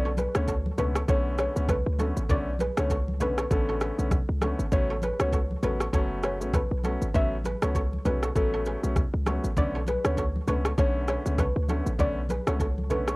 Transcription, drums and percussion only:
0.17 high conga, shaker
0.35 cross-stick, shaker
0.48 kick, shaker
0.66 high conga
0.78 low conga, shaker
0.95 cross-stick, shaker
1.08 kick, shaker
1.38 cross-stick, shaker
1.56 shaker
1.69 kick, cross-stick, high conga, low conga, shaker
1.99 high conga, shaker
2.17 shaker
2.29 kick, low conga, shaker
2.59 high conga, shaker
2.77 cross-stick, shaker
2.90 kick, shaker
3.08 high conga
3.20 low conga, shaker
3.38 cross-stick, shaker
3.51 kick, shaker
3.81 cross-stick, shaker
3.99 shaker
4.11 kick, cross-stick, high conga, low conga, shaker
4.41 cross-stick, high conga, shaker
4.59 shaker
4.72 kick, low conga, shaker
5.02 high conga, shaker
5.20 cross-stick, shaker
5.32 kick, shaker
5.51 high conga
5.63 low conga, shaker
5.80 cross-stick, shaker
5.93 kick, shaker
6.23 cross-stick, shaker
6.41 shaker
6.54 kick, cross-stick, high conga, low conga, shaker
6.83 high conga, shaker
7.02 shaker
7.14 kick, low conga, shaker
7.44 high conga, shaker
7.62 cross-stick, shaker
7.75 kick, shaker
7.93 high conga
8.05 high conga, low conga, shaker
8.23 cross-stick, shaker
8.36 kick, shaker
8.66 shaker
8.84 shaker
8.96 kick, cross-stick, high conga, low conga, shaker
9.26 cross-stick, high conga, shaker
9.44 shaker
9.57 kick, low conga, shaker
9.87 high conga, shaker
10.05 cross-stick, shaker
10.17 kick, shaker
10.36 high conga
10.48 low conga, shaker
10.65 cross-stick, shaker
10.78 kick, shaker
11.08 cross-stick, shaker
11.26 shaker
11.38 kick, cross-stick, high conga, low conga, shaker
11.68 high conga, shaker
11.87 shaker
11.99 kick, low conga, shaker
12.29 high conga, shaker
12.47 cross-stick, shaker
12.60 kick, shaker
12.78 high conga
12.90 low conga, shaker
13.08 cross-stick, shaker

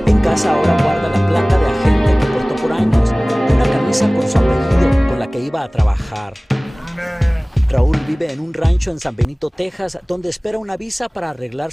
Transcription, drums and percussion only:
0.07 kick, closed hi-hat, shaker
0.28 snare
0.43 closed hi-hat, shaker
0.64 closed hi-hat, shaker
0.79 cross-stick, snare, closed hi-hat, shaker
1.14 closed hi-hat, shaker
1.35 shaker
1.50 kick, closed hi-hat, shaker
1.85 kick, closed hi-hat, shaker
2.06 kick, shaker
2.21 cross-stick, snare, closed hi-hat, shaker
2.57 closed hi-hat, shaker
2.78 shaker
2.93 kick, closed hi-hat, shaker
3.28 closed hi-hat, shaker
3.50 kick, closed hi-hat, shaker
3.64 cross-stick, snare, closed hi-hat, shaker
3.99 snare, closed hi-hat, shaker
4.20 closed hi-hat, shaker
4.35 kick, closed hi-hat, shaker
4.71 kick, closed hi-hat, shaker
4.92 kick, closed hi-hat, shaker
5.79 kick, closed hi-hat
6.00 snare
6.16 closed hi-hat
6.36 closed hi-hat
6.50 cross-stick, snare, closed hi-hat
6.87 closed hi-hat
7.21 kick, closed hi-hat
7.57 kick, closed hi-hat
7.78 kick
7.94 cross-stick, snare, closed hi-hat
8.29 closed hi-hat
8.64 kick, closed hi-hat
9.01 closed hi-hat
9.21 kick, closed hi-hat

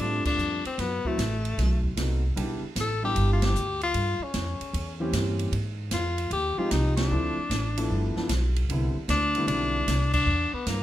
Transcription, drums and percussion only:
0.25 kick, crash
0.39 hi-hat pedal
0.65 ride
0.78 kick, snare, ride
1.05 kick
1.18 kick, snare, hi-hat pedal, ride
1.45 ride
1.58 kick, snare, ride
1.84 kick
1.97 kick, snare, hi-hat pedal, ride
2.37 kick, ride
2.76 kick, snare, hi-hat pedal, ride
3.16 kick, ride
3.42 snare, ride
3.55 hi-hat pedal
3.81 ride
3.94 kick, ride
4.34 kick, snare, hi-hat pedal, ride
4.61 ride
4.74 kick, ride
5.13 kick, snare, hi-hat pedal, ride
5.39 ride
5.52 kick, ride
5.91 kick, snare, hi-hat pedal, ride
6.18 ride
6.31 kick, ride
6.71 kick, snare, hi-hat pedal, ride
6.97 snare, ride
7.50 kick, snare, hi-hat pedal, ride
7.78 ride
7.90 kick
8.17 snare
8.29 kick, snare, hi-hat pedal, ride
8.56 ride
8.69 kick, ride
9.09 kick, snare, hi-hat pedal, ride
9.35 ride
9.48 kick, ride
9.88 kick, snare, hi-hat pedal, ride
10.14 kick, crash
10.67 kick, snare, hi-hat pedal, ride

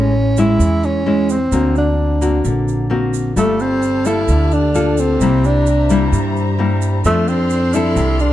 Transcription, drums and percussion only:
0.37 shaker
0.60 shaker
0.83 shaker
1.29 shaker
1.52 shaker
1.75 shaker
2.22 shaker
2.45 shaker
2.68 shaker
3.14 shaker
3.37 shaker
3.60 shaker
3.82 shaker
4.05 shaker
4.28 shaker
4.51 shaker
4.75 shaker
4.97 shaker
5.21 shaker
5.44 shaker
5.66 shaker
5.90 shaker
6.13 shaker
6.36 shaker
6.82 shaker
7.05 shaker
7.28 shaker
7.50 shaker
7.73 shaker
7.96 shaker
8.19 shaker

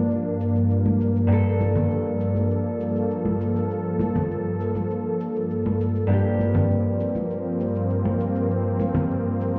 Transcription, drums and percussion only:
0.11 shaker
0.41 shaker
0.56 shaker
0.71 shaker
0.86 high conga
1.01 shaker
1.16 shaker
1.31 shaker
1.61 high conga, shaker
1.76 low conga, shaker
1.91 shaker
2.21 shaker
2.35 high conga, shaker
2.51 shaker
2.81 shaker
2.96 shaker
3.11 shaker
3.25 high conga
3.41 shaker
3.56 shaker
3.71 shaker
3.99 high conga, shaker
4.16 low conga, shaker
4.31 shaker
4.61 shaker
4.75 high conga, shaker
4.91 shaker
5.21 shaker
5.36 shaker
5.51 shaker
5.66 high conga
5.81 shaker
5.96 shaker
6.11 shaker
6.39 high conga, shaker
6.55 low conga, shaker
6.71 shaker
7.00 shaker
7.15 high conga, shaker
7.31 shaker
7.60 shaker
7.75 shaker
7.90 shaker
8.05 high conga
8.20 shaker
8.36 shaker
8.51 shaker
8.79 high conga, shaker
8.95 low conga, shaker
9.11 shaker
9.41 shaker
9.54 high conga

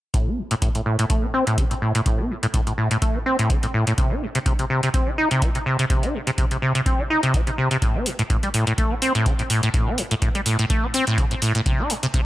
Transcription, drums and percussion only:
0.14 kick, closed hi-hat
0.51 closed hi-hat
0.62 kick, closed hi-hat
0.75 closed hi-hat
0.99 closed hi-hat
1.10 kick, closed hi-hat
1.47 closed hi-hat
1.58 kick, closed hi-hat
1.71 closed hi-hat
1.95 closed hi-hat
2.06 kick, closed hi-hat
2.43 closed hi-hat
2.54 kick, closed hi-hat
2.67 closed hi-hat
2.91 closed hi-hat
3.02 kick, closed hi-hat
3.39 closed hi-hat
3.50 kick, closed hi-hat
3.63 closed hi-hat
3.87 closed hi-hat
3.98 kick, closed hi-hat
4.35 closed hi-hat
4.46 kick, closed hi-hat
4.59 closed hi-hat
4.83 closed hi-hat
4.94 kick, closed hi-hat
5.31 closed hi-hat
5.42 kick, closed hi-hat
5.55 closed hi-hat
5.79 closed hi-hat
5.90 kick, closed hi-hat
6.03 closed hi-hat
6.27 closed hi-hat
6.38 kick, closed hi-hat
6.51 closed hi-hat
6.75 closed hi-hat
6.86 kick, closed hi-hat
7.23 closed hi-hat
7.34 kick, closed hi-hat
7.47 closed hi-hat
7.71 closed hi-hat
7.82 kick, closed hi-hat
8.06 open hi-hat
8.19 closed hi-hat
8.30 kick, closed hi-hat
8.43 closed hi-hat
8.54 open hi-hat
8.67 closed hi-hat
8.78 kick, closed hi-hat
9.02 open hi-hat
9.15 closed hi-hat
9.26 kick, closed hi-hat
9.39 closed hi-hat
9.50 open hi-hat
9.63 closed hi-hat
9.74 kick, closed hi-hat
9.98 open hi-hat
10.11 closed hi-hat
10.22 kick, closed hi-hat
10.35 closed hi-hat
10.46 open hi-hat
10.59 closed hi-hat
10.70 kick, closed hi-hat
10.94 open hi-hat
11.07 closed hi-hat
11.18 kick, closed hi-hat
11.31 closed hi-hat
11.42 open hi-hat
11.55 closed hi-hat
11.66 kick, closed hi-hat
11.90 open hi-hat
12.03 closed hi-hat
12.14 kick, closed hi-hat

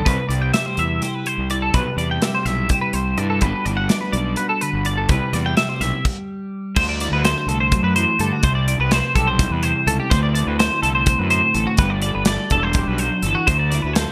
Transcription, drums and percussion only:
0.06 kick, closed hi-hat
0.30 closed hi-hat
0.54 snare, closed hi-hat
0.77 closed hi-hat
1.02 snare, closed hi-hat
1.26 closed hi-hat
1.50 closed hi-hat
1.74 kick, closed hi-hat
1.98 closed hi-hat
2.22 snare, closed hi-hat
2.46 snare, closed hi-hat
2.69 kick, closed hi-hat
2.93 closed hi-hat
3.18 closed hi-hat
3.41 kick, closed hi-hat
3.66 closed hi-hat
3.89 snare, closed hi-hat
4.13 closed hi-hat
4.36 closed hi-hat
4.61 closed hi-hat
4.85 closed hi-hat
5.09 kick, closed hi-hat
5.33 snare, closed hi-hat
5.57 snare, closed hi-hat
5.81 snare, closed hi-hat
6.05 kick, crash
6.76 kick, crash
7.00 closed hi-hat
7.25 snare, closed hi-hat
7.49 closed hi-hat
7.72 kick, closed hi-hat
7.96 closed hi-hat
8.19 closed hi-hat
8.43 kick, closed hi-hat
8.68 closed hi-hat
8.91 snare, closed hi-hat
9.15 kick, closed hi-hat
9.39 kick, closed hi-hat
9.63 closed hi-hat
9.88 closed hi-hat
10.11 kick, closed hi-hat
10.35 closed hi-hat
10.60 snare, closed hi-hat
10.83 closed hi-hat
11.06 kick, closed hi-hat
11.30 closed hi-hat
11.54 closed hi-hat
11.77 kick, closed hi-hat
12.02 closed hi-hat
12.25 snare, closed hi-hat
12.50 kick, closed hi-hat
12.73 kick, closed hi-hat
12.98 closed hi-hat
13.23 closed hi-hat
13.47 kick, closed hi-hat
13.72 snare, closed hi-hat
13.96 snare, closed hi-hat

